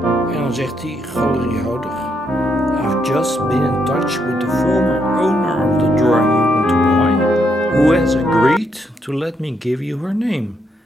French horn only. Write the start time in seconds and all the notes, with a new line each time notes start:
0.03 A#3
1.15 A#3
2.27 C4
2.56 D4
2.84 C4
3.38 B3
3.93 D4
4.19 B3
4.47 C4
5.00 D#4
5.28 F4
5.54 D#4
6.64 C4
7.17 G#3
7.70 E3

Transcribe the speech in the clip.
En dan zegt die galeriehouder... I've just been in touch with the former owner of the drawing you want to buy... who has agreed to let me give you her name.